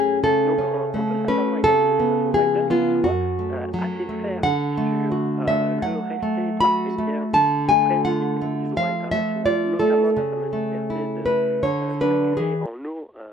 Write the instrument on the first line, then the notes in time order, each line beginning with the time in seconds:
nylon-string guitar
Already playing: F#2 A3 C#4 G#4
0.24 C#3 A4
0.58 C#4
0.94 A3
1.28 C#4 B4
1.64 C#3 A4
2.00 B3
2.34 F3 G#4
2.70 B3 F4
3.04 F#2 F#4
3.39 A3
3.74 F#3
4.09 A3
4.43 D3 F#5
4.78 A3
5.12 F#4
5.48 A3 E5
5.82 F#3 F#5
6.23 A3
6.61 F#4 B5
6.98 A3
7.33 D3 A5
7.69 A3 G#5
8.05 F4 F#5
8.42 A3
8.77 F3 F5
9.11 A3 E5
9.45 F4 D5
9.79 A3 A4
10.17 C#3
10.53 A3
10.90 E4
11.25 A3 B4
11.63 D3 C#5
12.01 F#3 D4 B4
12.37 E3 G#4